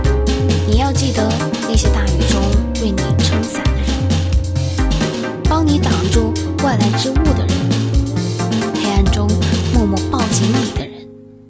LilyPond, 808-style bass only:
\new Staff \with { instrumentName = "808-style bass" } { \clef bass \time 4/4 \key c \dorian \tempo 4 = 133 c,8. f,2~ f,16 r4 | c,2~ c,8. f,8. r8 | c,8. f,4.~ f,16 g,,16 r4 r16 | f,2~ f,8. a,8. r8 |
f,8. a,2~ a,16 r4 | f,2~ f,8. a,8. r8 | }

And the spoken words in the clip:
你要记得那些大雨中为你撑伞的人。帮你挡住外来之物的人，黑暗中默默抱紧你的人，